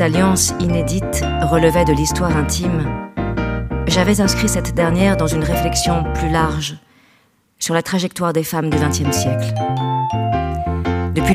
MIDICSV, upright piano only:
0, 0, Header, 1, 2, 480
1, 0, Start_track
1, 0, Tempo, 535236
1, 141, Time_signature, 4, 2, 24, 8
1, 10156, End_track
2, 0, Start_track
2, 0, Title_t, "Upright piano"
2, 0, Program_c, 0, 0
2, 50, Note_on_c, 0, 70, 66
2, 55, Note_on_c, 0, 62, 57
2, 123, Note_on_c, 0, 50, 108
2, 125, Note_on_c, 0, 57, 102
2, 131, Note_on_c, 0, 60, 103
2, 131, Note_on_c, 0, 65, 120
2, 280, Note_off_c, 0, 70, 0
2, 282, Note_off_c, 0, 62, 0
2, 289, Note_off_c, 0, 50, 0
2, 291, Note_off_c, 0, 57, 0
2, 294, Note_off_c, 0, 60, 0
2, 294, Note_off_c, 0, 65, 0
2, 431, Note_on_c, 0, 50, 80
2, 431, Note_on_c, 0, 60, 78
2, 433, Note_on_c, 0, 57, 76
2, 436, Note_on_c, 0, 65, 94
2, 531, Note_off_c, 0, 50, 0
2, 531, Note_off_c, 0, 60, 0
2, 532, Note_off_c, 0, 57, 0
2, 533, Note_off_c, 0, 65, 0
2, 608, Note_on_c, 0, 50, 72
2, 611, Note_on_c, 0, 57, 62
2, 617, Note_on_c, 0, 60, 66
2, 621, Note_on_c, 0, 67, 74
2, 773, Note_off_c, 0, 50, 0
2, 775, Note_off_c, 0, 57, 0
2, 777, Note_off_c, 0, 60, 0
2, 780, Note_off_c, 0, 67, 0
2, 909, Note_on_c, 0, 50, 77
2, 912, Note_on_c, 0, 57, 72
2, 914, Note_on_c, 0, 60, 70
2, 918, Note_on_c, 0, 65, 83
2, 1010, Note_off_c, 0, 50, 0
2, 1012, Note_off_c, 0, 57, 0
2, 1013, Note_off_c, 0, 60, 0
2, 1015, Note_off_c, 0, 65, 0
2, 1088, Note_on_c, 0, 50, 97
2, 1090, Note_on_c, 0, 57, 82
2, 1092, Note_on_c, 0, 60, 83
2, 1096, Note_on_c, 0, 65, 105
2, 1254, Note_off_c, 0, 50, 0
2, 1255, Note_off_c, 0, 57, 0
2, 1256, Note_off_c, 0, 60, 0
2, 1258, Note_off_c, 0, 65, 0
2, 1388, Note_on_c, 0, 50, 68
2, 1391, Note_on_c, 0, 60, 62
2, 1393, Note_on_c, 0, 57, 62
2, 1396, Note_on_c, 0, 65, 78
2, 1491, Note_off_c, 0, 50, 0
2, 1492, Note_off_c, 0, 60, 0
2, 1493, Note_off_c, 0, 57, 0
2, 1495, Note_off_c, 0, 65, 0
2, 1570, Note_on_c, 0, 50, 72
2, 1571, Note_on_c, 0, 57, 65
2, 1574, Note_on_c, 0, 60, 66
2, 1578, Note_on_c, 0, 65, 78
2, 1735, Note_off_c, 0, 50, 0
2, 1736, Note_off_c, 0, 57, 0
2, 1737, Note_off_c, 0, 60, 0
2, 1740, Note_off_c, 0, 65, 0
2, 1878, Note_on_c, 0, 50, 79
2, 1882, Note_on_c, 0, 57, 70
2, 1885, Note_on_c, 0, 60, 72
2, 1885, Note_on_c, 0, 65, 87
2, 1976, Note_off_c, 0, 50, 0
2, 1978, Note_off_c, 0, 57, 0
2, 1980, Note_off_c, 0, 60, 0
2, 1980, Note_off_c, 0, 65, 0
2, 2057, Note_on_c, 0, 55, 104
2, 2057, Note_on_c, 0, 58, 101
2, 2060, Note_on_c, 0, 63, 93
2, 2066, Note_on_c, 0, 70, 118
2, 2219, Note_off_c, 0, 55, 0
2, 2219, Note_off_c, 0, 58, 0
2, 2221, Note_off_c, 0, 63, 0
2, 2224, Note_off_c, 0, 70, 0
2, 2359, Note_on_c, 0, 55, 90
2, 2359, Note_on_c, 0, 58, 83
2, 2366, Note_on_c, 0, 65, 97
2, 2368, Note_on_c, 0, 63, 82
2, 2457, Note_off_c, 0, 55, 0
2, 2457, Note_off_c, 0, 58, 0
2, 2461, Note_off_c, 0, 63, 0
2, 2461, Note_off_c, 0, 65, 0
2, 2550, Note_on_c, 0, 55, 84
2, 2552, Note_on_c, 0, 58, 77
2, 2555, Note_on_c, 0, 63, 72
2, 2558, Note_on_c, 0, 70, 91
2, 2706, Note_off_c, 0, 55, 0
2, 2707, Note_off_c, 0, 58, 0
2, 2708, Note_off_c, 0, 63, 0
2, 2710, Note_off_c, 0, 70, 0
2, 2843, Note_on_c, 0, 55, 99
2, 2846, Note_on_c, 0, 58, 85
2, 2850, Note_on_c, 0, 63, 83
2, 2852, Note_on_c, 0, 65, 105
2, 2939, Note_off_c, 0, 55, 0
2, 2941, Note_off_c, 0, 58, 0
2, 2943, Note_off_c, 0, 63, 0
2, 2944, Note_off_c, 0, 65, 0
2, 3021, Note_on_c, 0, 55, 108
2, 3021, Note_on_c, 0, 58, 96
2, 3024, Note_on_c, 0, 63, 107
2, 3026, Note_on_c, 0, 70, 126
2, 3182, Note_off_c, 0, 55, 0
2, 3182, Note_off_c, 0, 58, 0
2, 3184, Note_off_c, 0, 63, 0
2, 3185, Note_off_c, 0, 70, 0
2, 3320, Note_on_c, 0, 55, 77
2, 3324, Note_on_c, 0, 58, 76
2, 3324, Note_on_c, 0, 63, 76
2, 3329, Note_on_c, 0, 70, 90
2, 3418, Note_off_c, 0, 55, 0
2, 3420, Note_off_c, 0, 58, 0
2, 3420, Note_off_c, 0, 63, 0
2, 3423, Note_off_c, 0, 70, 0
2, 3498, Note_on_c, 0, 55, 90
2, 3500, Note_on_c, 0, 58, 78
2, 3501, Note_on_c, 0, 63, 79
2, 3503, Note_on_c, 0, 70, 93
2, 3661, Note_off_c, 0, 55, 0
2, 3662, Note_off_c, 0, 58, 0
2, 3662, Note_off_c, 0, 63, 0
2, 3663, Note_off_c, 0, 70, 0
2, 3803, Note_on_c, 0, 53, 90
2, 3809, Note_on_c, 0, 58, 93
2, 3811, Note_on_c, 0, 62, 94
2, 3812, Note_on_c, 0, 70, 110
2, 4166, Note_off_c, 0, 53, 0
2, 4169, Note_off_c, 0, 58, 0
2, 4170, Note_off_c, 0, 62, 0
2, 4170, Note_off_c, 0, 70, 0
2, 4289, Note_on_c, 0, 53, 94
2, 4291, Note_on_c, 0, 58, 85
2, 4299, Note_on_c, 0, 62, 83
2, 4300, Note_on_c, 0, 70, 95
2, 4383, Note_off_c, 0, 53, 0
2, 4384, Note_off_c, 0, 58, 0
2, 4388, Note_off_c, 0, 62, 0
2, 4388, Note_off_c, 0, 70, 0
2, 4470, Note_on_c, 0, 53, 68
2, 4470, Note_on_c, 0, 58, 67
2, 4477, Note_on_c, 0, 62, 65
2, 4479, Note_on_c, 0, 67, 79
2, 4627, Note_off_c, 0, 53, 0
2, 4627, Note_off_c, 0, 58, 0
2, 4630, Note_off_c, 0, 62, 0
2, 4631, Note_off_c, 0, 67, 0
2, 4763, Note_on_c, 0, 53, 83
2, 4768, Note_on_c, 0, 62, 74
2, 4770, Note_on_c, 0, 70, 89
2, 4771, Note_on_c, 0, 58, 74
2, 4860, Note_off_c, 0, 53, 0
2, 4862, Note_off_c, 0, 62, 0
2, 4863, Note_off_c, 0, 70, 0
2, 4864, Note_off_c, 0, 58, 0
2, 4945, Note_on_c, 0, 53, 97
2, 4948, Note_on_c, 0, 62, 90
2, 4949, Note_on_c, 0, 70, 101
2, 4951, Note_on_c, 0, 58, 86
2, 5104, Note_off_c, 0, 53, 0
2, 5105, Note_off_c, 0, 62, 0
2, 5106, Note_off_c, 0, 70, 0
2, 5107, Note_off_c, 0, 58, 0
2, 5244, Note_on_c, 0, 53, 69
2, 5250, Note_on_c, 0, 58, 67
2, 5252, Note_on_c, 0, 70, 81
2, 5254, Note_on_c, 0, 62, 67
2, 5340, Note_off_c, 0, 53, 0
2, 5343, Note_off_c, 0, 58, 0
2, 5344, Note_off_c, 0, 70, 0
2, 5345, Note_off_c, 0, 62, 0
2, 5417, Note_on_c, 0, 58, 72
2, 5420, Note_on_c, 0, 53, 70
2, 5423, Note_on_c, 0, 62, 70
2, 5425, Note_on_c, 0, 70, 80
2, 5580, Note_off_c, 0, 58, 0
2, 5581, Note_off_c, 0, 53, 0
2, 5583, Note_off_c, 0, 62, 0
2, 5584, Note_off_c, 0, 70, 0
2, 5729, Note_on_c, 0, 53, 80
2, 5729, Note_on_c, 0, 58, 72
2, 5734, Note_on_c, 0, 62, 74
2, 5737, Note_on_c, 0, 70, 84
2, 5822, Note_off_c, 0, 53, 0
2, 5822, Note_off_c, 0, 58, 0
2, 5825, Note_off_c, 0, 62, 0
2, 5826, Note_off_c, 0, 70, 0
2, 7815, Note_on_c, 0, 60, 121
2, 7824, Note_on_c, 0, 65, 106
2, 7825, Note_on_c, 0, 69, 120
2, 7977, Note_off_c, 0, 60, 0
2, 7981, Note_off_c, 0, 65, 0
2, 7981, Note_off_c, 0, 69, 0
2, 8115, Note_on_c, 0, 60, 103
2, 8123, Note_on_c, 0, 65, 97
2, 8129, Note_on_c, 0, 69, 114
2, 8213, Note_off_c, 0, 60, 0
2, 8217, Note_off_c, 0, 65, 0
2, 8220, Note_off_c, 0, 69, 0
2, 8305, Note_on_c, 0, 60, 76
2, 8309, Note_on_c, 0, 65, 66
2, 8311, Note_on_c, 0, 72, 78
2, 8461, Note_off_c, 0, 60, 0
2, 8463, Note_off_c, 0, 65, 0
2, 8464, Note_off_c, 0, 72, 0
2, 8606, Note_on_c, 0, 60, 80
2, 8606, Note_on_c, 0, 65, 73
2, 8612, Note_on_c, 0, 69, 93
2, 8697, Note_off_c, 0, 65, 0
2, 8698, Note_off_c, 0, 60, 0
2, 8701, Note_off_c, 0, 69, 0
2, 8787, Note_on_c, 0, 60, 81
2, 8787, Note_on_c, 0, 65, 66
2, 8791, Note_on_c, 0, 69, 83
2, 8941, Note_off_c, 0, 60, 0
2, 8941, Note_off_c, 0, 65, 0
2, 8943, Note_off_c, 0, 69, 0
2, 9089, Note_on_c, 0, 60, 73
2, 9090, Note_on_c, 0, 65, 61
2, 9098, Note_on_c, 0, 69, 81
2, 9178, Note_off_c, 0, 60, 0
2, 9179, Note_off_c, 0, 65, 0
2, 9183, Note_off_c, 0, 69, 0
2, 9257, Note_on_c, 0, 60, 102
2, 9262, Note_on_c, 0, 65, 91
2, 9267, Note_on_c, 0, 67, 115
2, 9415, Note_off_c, 0, 60, 0
2, 9417, Note_off_c, 0, 65, 0
2, 9420, Note_off_c, 0, 67, 0
2, 9561, Note_on_c, 0, 60, 77
2, 9562, Note_on_c, 0, 65, 77
2, 9566, Note_on_c, 0, 69, 85
2, 9653, Note_off_c, 0, 60, 0
2, 9654, Note_off_c, 0, 65, 0
2, 9656, Note_off_c, 0, 69, 0
2, 9728, Note_on_c, 0, 60, 118
2, 9732, Note_on_c, 0, 65, 109
2, 9735, Note_on_c, 0, 69, 122
2, 9890, Note_off_c, 0, 60, 0
2, 9891, Note_off_c, 0, 65, 0
2, 9893, Note_off_c, 0, 69, 0
2, 10028, Note_on_c, 0, 60, 107
2, 10037, Note_on_c, 0, 65, 91
2, 10038, Note_on_c, 0, 69, 106
2, 10126, Note_off_c, 0, 60, 0
2, 10131, Note_off_c, 0, 65, 0
2, 10131, Note_off_c, 0, 69, 0
2, 10156, End_track
0, 0, End_of_file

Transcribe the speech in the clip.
alliance inédite relevait de l'histoire intime, j'avais inscrit cette dernière dans une réflexion plus large sur la trajectoire des femmes du XXe siècle. Depuis